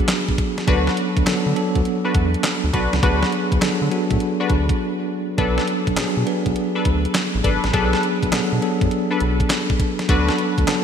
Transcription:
Already playing: tine electric piano F#3 B3 D4 F#4 G#4
0.08 snare, clap, closed hi-hat
0.29 kick
0.38 kick, closed hi-hat
0.58 snare, closed hi-hat
0.67 analog synth bass D2, tine electric piano F#3 B3 D4 A4, analog polysynth D4 F#4 B4, kick, closed hi-hat
0.87 snare
0.97 closed hi-hat
1.17 analog synth bass D2, kick, closed hi-hat
1.26 analog synth bass D3, tine electric piano F#3 B3 D4 A4, snare, clap, closed hi-hat
1.46 analog synth bass D3
1.55 tine electric piano F#3 B3 D4 A4, closed hi-hat
1.75 analog synth bass D2, kick, closed hi-hat
1.85 closed hi-hat
2.05 analog polysynth D4 F#4 B4
2.14 analog synth bass E2, kick, closed hi-hat
2.34 closed hi-hat
2.44 snare, clap, closed hi-hat
2.64 analog synth bass D2
2.73 analog synth bass B1, analog polysynth D4 F#4 B4, kick, closed hi-hat
2.93 analog synth bass C#2, snare, closed hi-hat
3.02 analog synth bass D2, tine electric piano F#3 B3 D4 G#4, analog polysynth D4 F#4 B4, kick, closed hi-hat
3.23 snare
3.32 closed hi-hat
3.52 analog synth bass D2, kick, closed hi-hat
3.61 analog synth bass D3, tine electric piano F#3 B3 D4 A4, snare, clap, closed hi-hat
3.82 analog synth bass D3
3.91 tine electric piano F#3 B3 D4 F#4, closed hi-hat
4.10 analog synth bass A2, kick, closed hi-hat
4.20 closed hi-hat
4.40 analog polysynth D4 F#4 B4
4.50 analog synth bass D2, kick, closed hi-hat
4.69 kick, closed hi-hat
5.38 analog synth bass B1, tine electric piano F#3 B3 D4 A4, analog polysynth D4 A4 B4, kick, closed hi-hat
5.58 snare
5.68 closed hi-hat
5.87 analog synth bass B1, kick, closed hi-hat
5.96 analog synth bass B2, tine electric piano F#3 B3 D4 G#4, snare, clap, closed hi-hat
6.17 analog synth bass B2
6.26 tine electric piano F#3 B3 D4 B4, closed hi-hat
6.46 analog synth bass B1, kick, closed hi-hat
6.56 closed hi-hat
6.75 analog polysynth D4 A4 B4
6.85 analog synth bass D2, kick, closed hi-hat
7.05 closed hi-hat
7.15 snare, clap, closed hi-hat
7.35 analog synth bass A1
7.44 analog synth bass G#1, analog polysynth D4 A4 B4, kick, closed hi-hat
7.64 analog synth bass A1, snare, closed hi-hat
7.73 analog synth bass B1, tine electric piano F#3 B3 D4 G#4, analog polysynth D4 A4 B4, kick, closed hi-hat
7.93 snare
8.03 closed hi-hat
8.23 analog synth bass B1, kick, closed hi-hat
8.32 analog synth bass B2, tine electric piano F#3 B3 D4 A4, snare, clap, closed hi-hat
8.53 analog synth bass B2
8.61 tine electric piano F#3 B3 D4 A4, closed hi-hat
8.81 analog synth bass F#2, kick, closed hi-hat
8.91 closed hi-hat
9.11 analog polysynth D4 A4 B4
9.20 analog synth bass B1, closed hi-hat
9.40 kick, closed hi-hat
9.50 snare, clap, closed hi-hat
9.70 kick
9.80 kick, closed hi-hat
9.99 snare, closed hi-hat
10.08 analog synth bass D2, tine electric piano F#3 B3 D4 A4, analog polysynth D4 F#4 B4, kick, closed hi-hat
10.29 snare
10.38 closed hi-hat
10.58 analog synth bass D2, kick, closed hi-hat
10.67 analog synth bass D3, tine electric piano F#3 B3 D4 A4, snare, clap, closed hi-hat

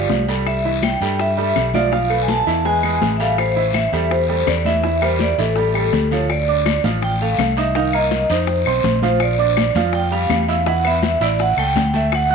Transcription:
Already playing: upright piano F3 F4 G4, vibraphone D5
0.10 fingered electric bass C2, high bongo, low bongo, high conga, short guiro
0.28 upright piano G3 G4 A4, high bongo, short guiro
0.46 vibraphone E5, high bongo, high conga, long guiro, claves
0.65 upright piano E3 E4 E5, high bongo, high conga
0.83 vibraphone G5, high bongo, high conga, short guiro, claves
1.01 fingered electric bass G2, upright piano G3 G4 A4, short guiro
1.19 vibraphone E5, high bongo, high conga, long guiro
1.37 upright piano G3 G4 A4, high bongo, high conga
1.56 fingered electric bass B1, high bongo, low bongo, high conga, short guiro, claves
1.74 upright piano F3 F4 F5, vibraphone D5, high bongo, high conga, short guiro
1.92 upright piano F3 F4 F5, vibraphone F5, high bongo, long guiro
2.09 upright piano A3 A4 B4, high bongo, high conga, claves
2.23 vibraphone G#5
2.28 vibraphone A5, high bongo, high conga, short guiro
2.46 fingered electric bass E2, upright piano E3 E4 E5, high conga, short guiro
2.65 upright piano G#3 G#4 B4, vibraphone G#5, high bongo, high conga, long guiro
2.83 upright piano G#3 G#4 B4, high bongo, high conga, claves
3.01 fingered electric bass A1, high bongo, low bongo, high conga, short guiro
3.17 upright piano G3 G4 A4, vibraphone E5 F5, high bongo, high conga, short guiro
3.38 vibraphone C5, high bongo, high conga, long guiro, claves
3.56 upright piano E3 E4 E5, high bongo, high conga
3.74 vibraphone E5, high bongo, high conga, short guiro, claves
3.92 fingered electric bass E2, upright piano G3 G4 A4, short guiro
4.11 vibraphone C5, high bongo, high conga, long guiro
4.29 upright piano G3 G4 A4, high bongo, high conga
4.47 fingered electric bass E2, vibraphone D5, high bongo, low bongo, high conga, short guiro, claves
4.65 upright piano E3 E4 E5, vibraphone E5, high bongo, high conga, short guiro
4.83 upright piano E3 E4 E5, high bongo, high conga, long guiro
5.02 upright piano G3 G4 A#4, vibraphone C5, high bongo, high conga, claves
5.19 vibraphone D5, high bongo, high conga, short guiro
5.38 fingered electric bass A1, upright piano E3 E4 E5, vibraphone A4, high conga, short guiro
5.56 upright piano G3 G4 A4, high bongo, high conga, long guiro
5.74 upright piano G3 G4 A4, high bongo, high conga, claves
5.92 fingered electric bass D2, high bongo, low bongo, high conga, short guiro
6.11 upright piano F3 F4 A4, vibraphone C#5, high bongo, high conga, short guiro
6.29 vibraphone D5, high bongo, high conga, long guiro, claves
6.48 upright piano D4 D5 D6, high bongo, high conga
6.66 high bongo, high conga, short guiro, claves
6.84 fingered electric bass A1, upright piano F3 F4 F5, high bongo, high conga, short guiro
7.02 vibraphone G5, high bongo, high conga, long guiro
7.21 upright piano A3 A4 A5, vibraphone F5, high bongo, high conga
7.38 fingered electric bass C2, high bongo, low bongo, high conga, short guiro, claves
7.57 upright piano D#4 D#5 D#6, vibraphone E5, short guiro
7.75 upright piano D#3 D#4 D#5, vibraphone F5, high bongo, high conga, long guiro
7.93 upright piano A#3 A#4 A#5, vibraphone D#5, high bongo, high conga, claves
8.11 high bongo, high conga, short guiro
8.29 fingered electric bass F2, upright piano D#4 D#5 D#6, vibraphone C5, high bongo, high conga, short guiro
8.47 high bongo, high conga, long guiro
8.65 fingered electric bass B1, upright piano C4 C5 C6, high bongo, high conga, claves
8.84 fingered electric bass A#1, high bongo, low bongo, high conga, short guiro
9.02 upright piano F3 F4 F5, vibraphone C5, high conga, short guiro
9.20 vibraphone D5, high bongo, long guiro, claves
9.39 upright piano D4 D5 D6, high bongo, high conga
9.57 high bongo, high conga, short guiro, claves
9.75 fingered electric bass F2, upright piano F3 F4 F5, high bongo, high conga, short guiro
9.93 vibraphone G5, high bongo, high conga, long guiro
10.11 upright piano G3 G4 G5, vibraphone F5, high bongo, high conga
10.30 fingered electric bass E2, high bongo, low bongo, high conga, short guiro, claves
10.48 upright piano E4 E5 E6, short guiro
10.66 upright piano E3 E4 E5, vibraphone F#5, high bongo, high conga, long guiro
10.84 upright piano B3 B4 B5, vibraphone E5, high bongo, high conga, claves
11.03 high bongo, high conga, short guiro
11.20 fingered electric bass A1, upright piano E4 E5 E6, vibraphone D5, high bongo, high conga, short guiro
11.39 vibraphone F#5, high bongo, high conga, long guiro
11.57 fingered electric bass C#2, upright piano A3 A4 A5, vibraphone G5, high bongo, high conga, claves
11.76 fingered electric bass D2, high bongo, low bongo, high conga, short guiro
11.93 upright piano A3 A4 A5, vibraphone E5, high conga, short guiro
12.12 vibraphone F#5, high bongo, high conga, long guiro, claves
12.30 upright piano F#4 F#5 F#6, high bongo, high conga

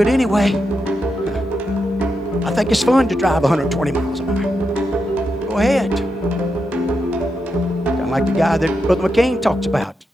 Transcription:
Already playing: balafon A4
0.04 balafon C4, djembe slap, djembe tone, djembe bass
0.30 djembe tone
0.37 balafon G3, djembe bass
0.45 djembe slap
0.53 balafon D5, djembe tone
0.71 djembe bass
0.78 djembe tone
0.86 balafon D4 G4, djembe slap
1.02 balafon A#4, djembe tone, djembe bass
1.18 balafon G4
1.27 djembe slap, djembe tone
1.35 balafon E5, djembe slap, djembe bass
1.50 balafon A#4, djembe tone
1.60 djembe slap
1.67 balafon G3, djembe slap, djembe bass
1.76 djembe slap, djembe tone
1.83 balafon A#4
2.00 balafon D4, djembe slap, djembe tone, djembe bass
2.26 djembe tone
2.32 balafon F3, djembe bass
2.42 djembe slap
2.49 balafon C5, djembe tone
2.66 djembe bass
2.75 djembe tone
2.81 balafon C4 F4, djembe slap
2.98 balafon A4, djembe tone, djembe bass
3.13 balafon F4
3.23 djembe slap, djembe tone
3.30 balafon D5, djembe slap, djembe bass
3.39 djembe slap
3.46 balafon A4, djembe slap, djembe tone
3.55 djembe slap
3.63 balafon F3, djembe bass
3.71 djembe tone
3.79 balafon A4, djembe slap
3.95 balafon C4, djembe slap, djembe tone, djembe bass
4.20 djembe tone
4.28 balafon G3, djembe bass
4.36 djembe slap
4.44 balafon D5, djembe tone
4.60 djembe bass
4.69 djembe tone
4.75 balafon D4 G4, djembe slap
4.92 balafon A#4, djembe tone, djembe bass
5.08 balafon G4
5.17 djembe slap, djembe tone
5.26 djembe slap, djembe bass
5.34 djembe slap
5.41 balafon A#4, djembe slap, djembe tone
5.51 djembe slap
5.57 balafon G3, djembe bass
5.67 djembe tone
5.73 balafon A#4, djembe slap
5.90 balafon D4, djembe slap, djembe tone, djembe bass
6.22 balafon F3, djembe bass
6.31 djembe slap
6.39 balafon C5, djembe tone
6.55 djembe bass
6.72 balafon C4 F4, djembe slap
6.89 balafon A4, djembe tone, djembe bass
7.04 balafon F4
7.13 djembe slap, djembe tone
7.20 balafon D5, djembe slap, djembe bass
7.30 djembe slap
7.37 balafon A4, djembe slap
7.46 djembe slap
7.53 balafon F3, djembe bass
7.62 djembe tone
7.70 balafon A4, djembe slap
7.86 balafon C4, djembe slap, djembe tone, djembe bass
8.10 djembe tone
8.18 balafon G3, djembe bass
8.27 djembe slap
8.35 balafon D5, djembe slap, djembe tone
8.52 djembe bass
8.59 djembe tone
8.67 balafon D4 G4, djembe slap
8.84 balafon A#4, djembe tone, djembe bass
9.01 balafon G4, djembe slap
9.09 djembe tone
9.17 balafon E5, djembe slap, djembe bass
9.26 djembe slap
9.32 balafon A#4, djembe bass
9.49 balafon G3, djembe bass
9.65 balafon A#4, djembe bass
9.80 balafon D4

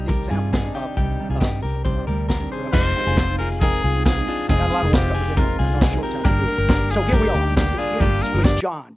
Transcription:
Already playing: fingered electric bass C2
0.08 steel-string acoustic guitar C3 D#3 G3 C4 D4 G4, clean electric guitar G4 A#4, kick, closed hi-hat
0.30 fingered electric bass G2, steel-string acoustic guitar C3 D#3 G3 C4 D4 G4, clean electric guitar F4 G#4
0.53 clean electric guitar D#4 G#4, kick, snare, closed hi-hat
0.64 steel-string acoustic guitar C3 D#3 G3 C4 D4 G4
0.75 clean electric guitar D#4 G4
0.97 fingered electric bass C2, steel-string acoustic guitar C3 D#3 G3 C4 D4 G4, clean electric guitar D#4 G4, kick, closed hi-hat
1.19 steel-string acoustic guitar C3 D#3 G3 C4 D4 G4
1.30 fingered electric bass C2, clean electric guitar F4 G#4
1.40 fingered electric bass G2, clean electric guitar D#4 G4, kick, snare, closed hi-hat
1.62 fingered electric bass C2, steel-string acoustic guitar G3 C4 D4 G4, clean electric guitar G4 A#4
1.85 steel-string acoustic guitar C3 D#3 G3 C4 D4 G4, clean electric guitar G4 C5, kick, closed hi-hat
2.06 fingered electric bass D2, steel-string acoustic guitar C3 G3 C4 D4 G4, clean electric guitar G4 A#4
2.29 clean electric guitar G4 A#4, kick, snare, closed hi-hat
2.39 steel-string acoustic guitar C3 D#3 G3 C4 D4 G4
2.52 clean electric guitar G#4 C5
2.72 fingered electric bass F1, steel-string acoustic guitar F3 C4 D#4 G#4, upright piano G#3 C4 D#4 F4, clean electric guitar C4 F4, trumpet C5, kick, crash
2.96 upright piano G#3 C4 D#4 G4, open hi-hat
3.05 fingered electric bass F1, steel-string acoustic guitar C4 D#4 G#4, clean electric guitar F4 G#4
3.17 upright piano G#3 C4 D#4 F4, clean electric guitar C4 F4, kick, snare, hi-hat pedal, ride
3.27 steel-string acoustic guitar C4 D#4 G#4
3.38 clean electric guitar F4 G#4, trumpet A#4, open hi-hat
3.60 steel-string acoustic guitar F3 C4 D#4 G#4, upright piano G#3 C4 D#4 G5, clean electric guitar F4 A#4, trumpet G#4, kick, hi-hat pedal, ride
3.84 fingered electric bass C2, clean electric guitar F4 G#4, open hi-hat
3.94 steel-string acoustic guitar C4 D#4 G#4
4.05 upright piano G#3 C4 D#4 F4, clean electric guitar F4 G#4, trumpet G#4, kick, snare, hi-hat pedal, ride
4.17 steel-string acoustic guitar F3 C4 D#4 G#4
4.27 clean electric guitar D4 F4, open hi-hat
4.49 fingered electric bass F1, steel-string acoustic guitar F3 C4 D#4 G#4, upright piano G#3 C4 D#4 F4, clean electric guitar C4 F4, trumpet G#4, kick, hi-hat pedal, ride
4.71 upright piano G#3 C4 D#4 F4, open hi-hat
4.82 fingered electric bass F1, steel-string acoustic guitar C4 D#4 G#4, clean electric guitar F4 G#4
4.93 upright piano G#3 C4 D#4 F4, clean electric guitar C4 F4, trumpet G4, kick, snare, hi-hat pedal, ride
5.05 steel-string acoustic guitar C4 D#4
5.14 clean electric guitar F4 G#4, open hi-hat
5.36 steel-string acoustic guitar F3 C4 D#4 G#4, upright piano G#3 C4 D#4 F4, clean electric guitar F4 A#4, trumpet F4, kick, hi-hat pedal, ride
5.59 fingered electric bass C2, clean electric guitar F4 G#4, open hi-hat
5.70 steel-string acoustic guitar C4 D#4 G#4
5.81 upright piano G#3 C4 D#4 F4, clean electric guitar F4 G#4, kick, snare, hi-hat pedal, ride
5.92 steel-string acoustic guitar F3 C4 D#4 G#4
6.03 clean electric guitar G4 A#4, open hi-hat
6.24 fingered electric bass G1, steel-string acoustic guitar G3 A#3 D4 G4, upright piano G3 A#3 D4 G4, clean electric guitar D4 G4, trumpet A#4, kick, hi-hat pedal, ride
6.47 upright piano G3 A#3 D4 A#4, open hi-hat
6.57 fingered electric bass G1, steel-string acoustic guitar G3 A#3 D4 G4, clean electric guitar G4 A#4
6.68 upright piano G3 A#3 D4 G4, clean electric guitar D4 G4, kick, snare, hi-hat pedal, ride
6.79 steel-string acoustic guitar G3 A#3 D4 G4
6.91 clean electric guitar F4 G#4, trumpet G#4, open hi-hat
7.12 steel-string acoustic guitar G3 A#3 D4 G4, upright piano G3 A#3 D4 G4, trumpet G4, clean electric guitar G4 A#4, kick, hi-hat pedal, ride
7.34 fingered electric bass D2, clean electric guitar D#4 G4, open hi-hat
7.45 steel-string acoustic guitar G3 A#3 D4 G4
7.56 upright piano G3 A#3 D4 G4, clean electric guitar D4 G4, trumpet G4, kick, snare, hi-hat pedal, ride
7.66 steel-string acoustic guitar G2 D3 G3 A#3 D4 G4
7.78 clean electric guitar D4 F4, trumpet G#4, open hi-hat
7.99 fingered electric bass G1, steel-string acoustic guitar G3 A#3 D4 G4, upright piano G3 A#3 D4 F4, clean electric guitar D4 F4, trumpet G4, kick, hi-hat pedal, ride
8.22 upright piano G3 A#3 D4 G4, trumpet A#4, open hi-hat
8.32 fingered electric bass G1, steel-string acoustic guitar G3 A#3 D4 G4, clean electric guitar D#4 G4
8.44 upright piano G3 A#3 D4 G4, clean electric guitar D4 G4, trumpet D5, kick, snare, hi-hat pedal, ride
8.54 steel-string acoustic guitar G3 A#3 D4 G4

